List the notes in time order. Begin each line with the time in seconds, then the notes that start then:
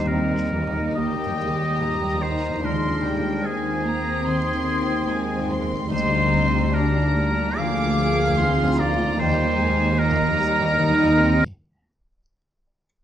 Already playing: D#2 D#3 G3 A#3 G4
0.06 C4 D#4 F4 A#4
0.37 G4
0.50 A#3
0.67 D#4
0.95 D#3 G3 A#3 G4 D#5 G5
1.26 A#3
1.39 G#3
1.54 G4
1.81 G3 F4 A#5
2.09 G4
2.21 D#3 D#4 C5
2.36 D#4
2.63 D#2 D#3 F3 G#3 D4 A#4 C6
2.92 D#4
3.04 G3 G5
3.19 F4
3.44 G#3 C4 D#4 G#4 G#5
3.72 F4
3.86 A#3 A#5
3.99 C4
4.26 D#3 C4 C6
4.53 D#4
4.81 F4
5.09 G#3 D#4 G#5
5.36 F4
5.51 C6
5.64 C4
5.91 D2 D3 G3 A#3 D#4 C5
6.19 G#3
6.33 C4
6.46 F4
6.73 D4 D#4 A#4 A#5
7.01 F4
7.16 A#3
7.30 A#3
7.57 D3 F3 G#4 F5 D6
7.86 G#3
8.12 F4
8.38 F3 C4 D#4 C6
8.65 F4
8.78 A#3 F4 D5 A#5
8.92 A#3
9.19 D#2 D#3 G3 A#3 D#4 C5 G5
9.46 A#3
9.59 G#3 G#5
9.72 G4
9.98 A#3 D#4 F4 A#4 A#5
10.25 G4
10.39 G3
10.52 D#4
10.79 D#3 G3 D#4
11.06 A#3
11.18 C4
11.32 G4